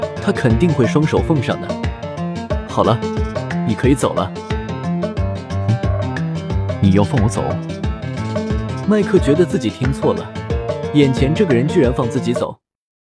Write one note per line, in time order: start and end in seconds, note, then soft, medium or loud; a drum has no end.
0.02 0.15 D3 medium
0.02 closed hi-hat medium
0.02 low woodblock medium
0.17 0.34 A#2 medium
0.17 cabasa medium
0.35 0.49 A#3 medium
0.35 closed hi-hat medium
0.35 cabasa medium
0.50 0.67 A#2 loud
0.50 kick loud
0.50 cabasa medium
0.69 0.82 D3 medium
0.69 closed hi-hat medium
0.83 1.00 F3 medium
0.83 cabasa medium
0.83 low woodblock medium
1.02 1.15 A#3 medium
1.02 closed hi-hat medium
1.02 cabasa medium
1.17 1.34 A#2 medium
1.17 kick medium
1.17 cabasa medium
1.36 1.49 D3 medium
1.36 closed hi-hat soft
1.50 1.67 F3 medium
1.50 cabasa medium
1.69 1.82 A#3 medium
1.69 closed hi-hat medium
1.69 cabasa medium
1.69 low woodblock medium
1.83 2.01 A#2 loud
1.83 finger snap medium
1.83 kick loud
1.83 cabasa medium
2.03 2.16 D3 loud
2.17 2.34 F3 medium
2.17 cabasa medium
2.35 2.44 A#3 medium
2.35 closed hi-hat medium
2.35 cabasa medium
2.50 2.67 A2 loud
2.50 kick loud
2.50 cabasa medium
2.50 low woodblock medium
2.69 2.82 C3 medium
2.69 closed hi-hat medium
2.84 3.00 A2 medium
2.84 cabasa loud
3.02 3.15 A3 loud
3.02 closed hi-hat medium
3.02 cabasa soft
3.07 cabasa soft
3.13 3.34 A2 loud
3.13 kick loud
3.13 cabasa soft
3.18 cabasa soft
3.24 cabasa soft
3.29 cabasa medium
3.35 3.49 C3 loud
3.35 closed hi-hat medium
3.35 low woodblock medium
3.50 3.67 F3 medium
3.50 finger snap medium
3.50 cabasa medium
3.69 3.82 A3 medium
3.69 closed hi-hat medium
3.69 cabasa medium
3.83 4.00 A2 medium
3.83 kick loud
3.83 cabasa medium
4.02 4.15 C3 medium
4.02 closed hi-hat soft
4.17 4.34 F3 medium
4.17 cabasa medium
4.17 low woodblock medium
4.35 4.49 A3 medium
4.35 closed hi-hat medium
4.35 cabasa soft
4.39 cabasa soft
4.44 cabasa soft
4.46 cabasa soft
4.49 4.67 A2 medium
4.49 finger snap medium
4.49 kick loud
4.49 cabasa medium
4.51 cabasa medium
4.68 4.82 C3 loud
4.83 5.00 F3 medium
4.83 cabasa medium
5.02 5.10 A3 medium
5.02 closed hi-hat medium
5.02 cabasa medium
5.02 low woodblock medium
5.17 5.34 G2 loud
5.17 kick loud
5.17 cabasa medium
5.35 5.49 C3 medium
5.35 closed hi-hat medium
5.50 5.67 G2 medium
5.50 cabasa medium
5.68 5.82 G3 loud
5.68 closed hi-hat medium
5.68 cabasa medium
5.83 6.00 G2 loud
5.83 kick loud
5.83 cabasa soft
5.83 low woodblock soft
5.87 low woodblock soft
5.90 low woodblock soft
5.93 low woodblock soft
5.95 low woodblock medium
5.99 6.15 C3 loud
5.99 closed hi-hat medium
5.99 low woodblock medium
6.16 6.34 E3 medium
6.16 finger snap medium
6.16 cabasa medium
6.35 6.49 G3 medium
6.35 closed hi-hat medium
6.35 cabasa medium
6.50 6.67 G2 medium
6.50 kick loud
6.50 cabasa medium
6.69 6.82 C3 medium
6.69 closed hi-hat soft
6.69 low woodblock medium
6.83 7.00 E3 medium
6.83 cabasa medium
6.91 cabasa medium
6.96 cabasa medium
7.02 7.15 G3 medium
7.02 closed hi-hat medium
7.02 cabasa medium
7.07 cabasa soft
7.13 7.33 G2 medium
7.13 kick loud
7.13 cabasa soft
7.17 finger snap medium
7.17 cabasa medium
7.35 7.49 C3 loud
7.50 7.67 E3 medium
7.50 cabasa soft
7.50 low woodblock medium
7.62 cabasa medium
7.69 7.77 G3 medium
7.69 closed hi-hat medium
7.69 cabasa medium
7.73 cabasa medium
7.83 8.00 A2 loud
7.83 kick loud
7.83 cabasa medium
8.02 8.15 C3 medium
8.02 closed hi-hat soft
8.07 closed hi-hat soft
8.13 8.34 A2 medium
8.13 closed hi-hat soft
8.17 closed hi-hat soft
8.17 cabasa medium
8.24 closed hi-hat medium
8.29 closed hi-hat medium
8.36 8.49 A3 medium
8.36 closed hi-hat medium
8.36 cabasa medium
8.36 low woodblock medium
8.40 closed hi-hat soft
8.46 8.67 A2 loud
8.46 closed hi-hat soft
8.46 cabasa medium
8.50 kick loud
8.50 closed hi-hat soft
8.50 cabasa medium
8.57 closed hi-hat soft
8.57 cabasa soft
8.62 closed hi-hat soft
8.69 8.82 C3 loud
8.69 closed hi-hat medium
8.77 cabasa medium
8.83 9.00 E3 medium
9.02 9.15 A3 medium
9.02 closed hi-hat medium
9.02 cabasa medium
9.17 9.34 A2 medium
9.17 kick loud
9.17 cabasa medium
9.17 low woodblock soft
9.21 low woodblock soft
9.24 low woodblock soft
9.27 low woodblock medium
9.29 low woodblock medium
9.33 9.49 C3 medium
9.33 closed hi-hat soft
9.33 low woodblock medium
9.50 9.67 C4 medium
9.69 9.82 E4 medium
9.69 closed hi-hat medium
9.83 10.00 A3 medium
9.83 finger snap medium
9.83 kick loud
9.83 cabasa medium
10.02 10.15 A3 medium
10.02 low woodblock medium
10.16 10.34 A2 medium
10.16 cabasa loud
10.35 10.49 A2 loud
10.35 closed hi-hat medium
10.35 cabasa medium
10.50 10.67 A#2 loud
10.50 10.68 A#4 loud
10.50 kick loud
10.50 cabasa medium
10.69 10.82 D3 medium
10.69 closed hi-hat medium
10.69 low woodblock medium
10.83 11.00 A#2 loud
10.83 10.94 A#4 medium
10.83 cabasa medium
11.02 11.15 A#3 loud
11.02 closed hi-hat medium
11.02 cabasa medium
11.17 11.34 A#2 loud
11.17 11.35 A#4 medium
11.17 kick loud
11.17 cabasa soft
11.35 11.49 D3 loud
11.35 closed hi-hat medium
11.50 11.67 F3 medium
11.50 finger snap medium
11.50 cabasa medium
11.50 low woodblock medium
11.69 11.82 A#3 medium
11.69 11.83 A#4 loud
11.69 closed hi-hat medium
11.69 cabasa medium
11.83 12.00 A#2 medium
11.83 kick medium
11.83 cabasa medium
12.02 12.15 D3 medium
12.02 12.11 A#4 medium
12.02 closed hi-hat soft
12.17 12.34 F3 medium
12.17 cabasa medium
12.35 12.45 A#3 medium
12.35 12.45 A#4 medium
12.35 closed hi-hat medium
12.35 cabasa medium
12.35 low woodblock medium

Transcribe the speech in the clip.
他肯定会双手奉上的。好了，你可以走了。嗯，你要放我走？麦克觉得自己听错了，眼前这个人居然放自己走。